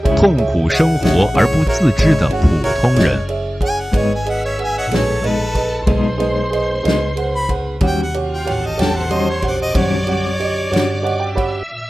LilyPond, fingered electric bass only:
\new Staff \with { instrumentName = "Fingered electric bass" } { \clef bass \time 12/8 \key gis \minor \tempo 4. = 62 cis,4. ais,,4. gis,,4. fis,,4. | gis,,4. ais,,4. b,,4. cis,4. | dis,4. e,4. fis,4. g,4. | }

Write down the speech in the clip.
痛苦生活而不自知的普通人。